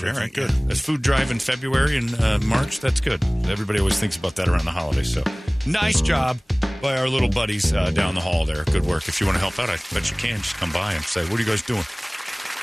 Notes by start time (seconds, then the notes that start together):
0.49 C2, kick, closed hi-hat
0.71 closed hi-hat
0.84 closed hi-hat
1.05 kick, closed hi-hat
1.17 snare, closed hi-hat
1.39 closed hi-hat
1.52 closed hi-hat
1.74 D#2, kick, closed hi-hat
1.87 closed hi-hat
2.08 closed hi-hat
2.19 C2, kick, closed hi-hat
2.42 closed hi-hat
2.54 snare, closed hi-hat
2.76 closed hi-hat
2.88 kick, closed hi-hat
3.10 closed hi-hat
3.22 A#1, kick, closed hi-hat
3.44 snare, closed hi-hat
3.56 closed hi-hat
3.77 kick, closed hi-hat
3.90 snare, closed hi-hat
4.12 closed hi-hat
4.24 closed hi-hat
4.46 B1, kick, closed hi-hat
4.59 closed hi-hat
4.79 closed hi-hat
4.92 A#1, kick, closed hi-hat
5.14 closed hi-hat
5.26 snare, closed hi-hat
5.48 kick, closed hi-hat
5.61 closed hi-hat
5.82 E2, closed hi-hat
5.94 D#2, kick, closed hi-hat
6.16 closed hi-hat
6.28 closed hi-hat
6.50 kick, closed hi-hat
6.62 snare, closed hi-hat
6.84 closed hi-hat
6.97 closed hi-hat
7.19 G2, kick, closed hi-hat
7.32 closed hi-hat
7.52 closed hi-hat
7.64 D#2, kick, closed hi-hat
7.86 closed hi-hat
7.98 snare, closed hi-hat
8.20 closed hi-hat
8.33 kick, closed hi-hat
8.55 closed hi-hat
8.67 D2, kick, closed hi-hat
8.89 closed hi-hat
9.01 closed hi-hat
9.23 kick, closed hi-hat
9.34 snare, closed hi-hat
9.57 closed hi-hat
9.68 closed hi-hat
9.90 E2, kick, closed hi-hat
10.04 G1, closed hi-hat
10.24 closed hi-hat
10.37 G1, kick, closed hi-hat
10.59 closed hi-hat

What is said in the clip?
sort All of right, good. yeah. As food drive in February and uh, March, that's good. Everybody always thinks about that around the holidays. So nice job by our little buddies uh, down the hall there. Good work. If you want to help out, I bet you can. Just come by and say, "What are you guys doing?"